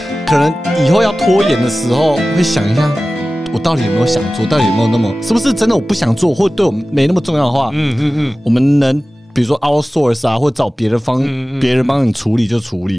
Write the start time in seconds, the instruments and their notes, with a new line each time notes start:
Already playing: resonator guitar played with a steel bar E5
0.05 steel-string acoustic guitar F4, resonator guitar played with a steel bar D5
0.10 steel-string acoustic guitar F3 A3 C4
0.28 resonator guitar played with a steel bar A5
0.64 steel-string acoustic guitar F2 C3 F3 A3 C4 F4, resonator guitar played with a steel bar G5
1.01 steel-string acoustic guitar F3 A3 C4 F4
1.20 steel-string acoustic guitar F3 A3 C4 F4, resonator guitar played with a steel bar F5
1.38 steel-string acoustic guitar E3 A3 C4 E4, resonator guitar played with a steel bar E5
1.97 steel-string acoustic guitar A3 C4 E4
2.16 steel-string acoustic guitar E3 A3 C4 E4, resonator guitar played with a steel bar E5
2.55 steel-string acoustic guitar E3 A3 C4 E4
2.75 steel-string acoustic guitar A3 C4 E4, resonator guitar played with a steel bar D5
2.95 steel-string acoustic guitar E3 G#3 B3 E4, resonator guitar played with a steel bar E5
3.16 steel-string acoustic guitar E3 G#3 B3 E4
3.78 steel-string acoustic guitar E2 B2 E3 G#3 B3 E4
4.18 steel-string acoustic guitar E3 G#3 B3 E4
4.39 steel-string acoustic guitar E3 G#3 B3 E4
4.58 steel-string acoustic guitar A2 E3 A3, resonator guitar played with a steel bar A5
4.63 steel-string acoustic guitar C#4 E4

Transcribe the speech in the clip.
可能以后要拖延的时候，会想一下，我到底有没有想做，到底有没有那么，是不是真的我不想做，或者对我们没那么重要的话，嗯嗯嗯我们能 比如说 outsource 啊，或者找别的方，别人帮你处理就处理。